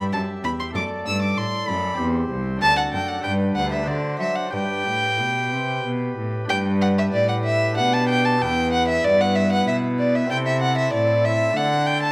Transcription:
Already playing: G2 G4 E5
0.13 F#2 A5
0.44 E2 B5
0.60 C6
0.72 F#2 A3 A4 D5 D6
0.77 F#2
1.06 G2 E6
1.22 D6
1.36 A2 C6
1.67 F#2 B5
1.94 C4 G4 C5
1.98 E2
2.30 C2
2.57 D4 F#4 A4
2.61 D2 A5
2.77 F#5
2.92 F#2 G5
3.08 F#5
3.19 D4 G4 B4
3.24 G2 G5
3.56 D2 F#5
3.72 E5
3.83 D4 F#4 C5
3.87 D3 D5
4.19 F#3 E5
4.36 F#5
4.48 D4 G4 B4
4.53 G2 G5
4.86 A2
5.19 B2
5.52 C3
5.84 B2
6.17 A2
6.46 D4 G4 B4 G5
6.50 G2
6.81 F#5
6.98 E5
7.13 A2 D5
7.29 F#5
7.44 E5
7.73 D4 G4 B4
7.78 B2 F#5
7.93 A5
8.09 G5
8.25 A5
8.37 B3 E4 B4
8.41 E2 G5
8.72 F#5
8.88 E5
9.05 G2 D5
9.21 F#5
9.35 E5
9.52 F#5
9.67 B2 E5
9.99 D5
10.15 E5
10.27 C4 E4 A4 G5
10.31 C3
10.47 E5
10.62 F#5
10.78 E5
10.93 A2 D5
11.24 E5
11.51 A3 D4 A4
11.56 D3 F#5
11.86 G5
12.03 A5

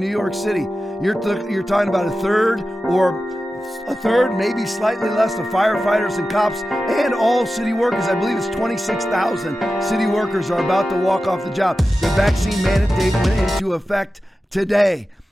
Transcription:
Already playing: C4 F4 G4 A#4 C5 F5 A#6
0.18 G3 F4 G4 A#4 D5 F5
1.14 A#3 F4 A4 A#4 D5 F5
1.87 G3 F4 G4 A#4 D5 F5
2.84 C4 F4 G4 A#4 C5 F5
4.05 G3 F4 G4 A#4 D5 F5
5.01 A#3 F4 A4 A#4 D5 F5
5.74 G3 F4 G4 A#4 D5 F5
6.71 C4 F4 G4 A#4 C5 F5
7.92 G3 F4 G4 A#4 D5 F5
8.89 A#3 F4 A4 A#4 D5 F5
9.61 G3 F4 G4 A#4 D5 F5
10.58 C4 F4 G4 A#4 C5 F5
11.79 A#5, kick, closed hi-hat, tambourine, crash
11.93 closed hi-hat, tambourine
12.03 G1 G3 F4 G4 A#4 D5 F5, open hi-hat, tambourine
12.17 G1 G3 F4 G4 A#4 D5 F5, closed hi-hat, tambourine
12.27 kick, snare, closed hi-hat, tambourine
12.41 closed hi-hat, tambourine, high conga
12.51 open hi-hat, tambourine
12.65 G1 A#3 F4 G4 A#4 D5 F5, closed hi-hat, tambourine
12.75 kick, closed hi-hat, tambourine
12.89 A#1 A#3 F4 A4 A#4 D5 A5, closed hi-hat, tambourine
13.00 snare, open hi-hat, tambourine, high conga
13.13 A#1 A#3 F4 A4 A#4 D5 G5, tambourine
13.24 kick, snare, closed hi-hat, tambourine
13.38 G1 G3 F4 G4 A#4 D5 E5, closed hi-hat, tambourine
13.48 open hi-hat, tambourine

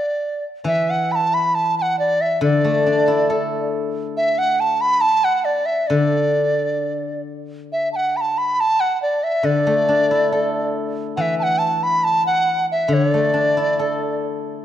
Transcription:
Already playing: D5
0.64 E3 E5
0.90 F#5
1.12 A5 B5
1.34 B5
1.55 A5
1.78 F#5 A5
1.99 D5
2.21 E5
2.41 D3 D5
2.64 A3
2.86 D4
3.08 E4
3.30 A4
4.17 E5
4.38 F#5
4.60 A5
4.81 B5
5.01 A5
5.24 F#5
5.45 D5
5.66 E5
5.87 D3 D5
7.72 E5
7.93 F#5 A5
8.17 B5
8.21 A5
8.38 B5
8.60 A5
8.80 F#5
9.02 D5
9.24 E5
9.43 D3 D5
9.67 A3
9.89 D4
10.11 E4
10.32 A4
11.17 E3 F#5
11.21 E5
11.39 A5
11.43 F#5
11.58 A5
11.83 B5
12.04 A5
12.27 F#5
12.72 E5
12.88 D3
12.93 C#5
13.10 A3 D5
13.34 D4
13.57 E4
13.79 A4

